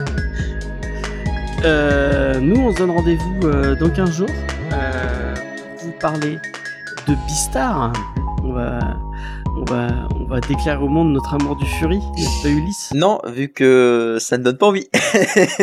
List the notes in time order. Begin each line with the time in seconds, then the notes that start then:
Already playing: C#3 G#3 E4 F#6
0.07 C#2, kick, clap
0.18 G#1 B2 D#4 G#6, kick, closed hi-hat
0.39 G#1, kick, closed hi-hat
0.61 closed hi-hat
0.72 F#1
0.83 G#1 A#6, closed hi-hat
1.04 B6, clap, closed hi-hat
1.26 G#1 G#5, kick, closed hi-hat
1.36 G#6
1.47 closed hi-hat
1.53 closed hi-hat
1.58 G#1, kick, cross-stick, closed hi-hat
1.64 closed hi-hat
1.69 closed hi-hat
1.80 B1
1.91 G#1 A#6, kick, closed hi-hat
2.12 G#1, kick, closed hi-hat
2.34 closed hi-hat
2.55 G#1 B6, kick, closed hi-hat
2.77 A#6, clap, closed hi-hat
2.98 G#1 A#5, kick, closed hi-hat
3.20 G#1, closed hi-hat
3.42 G#1, cross-stick, closed hi-hat
3.52 B1, kick
3.63 C#2 C#3 G#3 E4 G#6, kick, closed hi-hat
3.85 C#3, kick, closed hi-hat
4.06 closed hi-hat
4.28 C#2 A#6, closed hi-hat
4.50 B6, clap, closed hi-hat
4.60 E3
4.71 E2 G#5, kick, closed hi-hat
4.82 G#6
4.93 closed hi-hat
4.98 closed hi-hat
5.04 C#2, kick, cross-stick, closed hi-hat
5.09 closed hi-hat
5.14 closed hi-hat
5.36 A#6, closed hi-hat
5.57 closed hi-hat
5.79 closed hi-hat
6.01 G#6, closed hi-hat
6.08 closed hi-hat
6.15 closed hi-hat
6.22 clap, closed hi-hat
6.44 A#6, closed hi-hat
6.55 clap, closed hi-hat
6.65 G#6, closed hi-hat
6.87 F#6, closed hi-hat
6.98 clap
7.08 G#1 G#5, kick, crash
7.73 A#5
7.95 B5, clap
8.16 G#1, kick
8.27 G#5
8.38 G#1, kick
8.81 G#1 A#5, kick
9.46 G#1 B5, kick
9.68 A#5, clap
9.89 G#1, kick
10.11 G#1, kick
10.32 G#1
10.43 clap
10.54 C#2 G#5, kick
11.19 A#5
11.40 B5, clap
11.62 E2, kick
11.73 G#5
11.83 C#2, kick
12.26 C#2 A#5, kick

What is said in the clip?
Euh, nous, on se donne rendez-vous euh, dans 15 jours euh, pour vous parler de Beastar. Mhm. On va, on va, on va déclarer au monde notre amour du Fury, n'est-ce pas Ulysse? Non, vu que ça ne donne pas envie.